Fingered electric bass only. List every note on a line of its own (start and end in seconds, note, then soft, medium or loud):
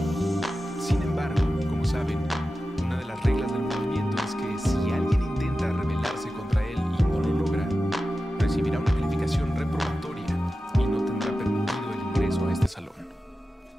0.00 0.12 D#2 medium
0.20 0.39 G2 medium
0.90 1.28 D#2 medium
1.37 2.47 D#2 medium
2.78 2.97 F2 medium
3.96 4.14 G#2 medium
4.65 5.03 F2 medium
5.36 5.54 C2 medium
5.59 5.78 F2 medium
5.83 6.01 D#2 medium
6.77 6.95 F2 medium
7.00 7.62 D#2 medium
7.71 7.89 G2 medium
8.40 8.78 D#2 medium
8.87 9.97 D#2 medium
10.28 10.47 F2 medium
11.46 11.64 G#2 medium
12.15 12.53 F2 medium